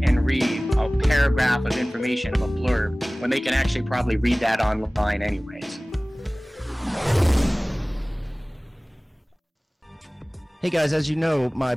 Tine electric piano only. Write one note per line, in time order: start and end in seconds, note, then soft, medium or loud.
0.00 1.00 F3 soft
0.00 1.01 C4 soft
0.00 0.57 E4 medium
0.05 0.56 D4 medium
0.58 0.71 E4 medium
0.69 1.04 G4 medium
1.02 1.51 A3 soft
1.02 1.51 C4 soft
1.02 1.52 D#4 medium
1.02 2.04 A4 loud
2.00 2.35 B4 medium
2.33 3.61 G3 soft
2.33 3.61 A#3 soft
2.33 3.62 D4 medium
2.33 3.35 G4 medium
3.31 3.65 E4 medium
3.63 4.59 G3 medium
3.63 4.59 C#4 soft
3.63 3.65 F4 medium
3.63 4.59 F4 medium
4.95 5.89 F3 soft
4.95 5.89 C4 soft
4.95 5.80 E4 medium
5.28 5.78 D4 medium
5.81 5.93 E4 medium
5.92 6.21 G4 medium
6.19 6.25 B4 medium
6.25 6.56 A4 medium
6.57 7.19 C5 medium
7.55 10.13 F3 soft
7.55 10.14 C4 soft
7.55 10.14 E4 soft
7.55 9.48 D5 medium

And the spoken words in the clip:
and read a paragraph of information of a blurb when they can actually probably read that online anyways. Hey guys, as you know, my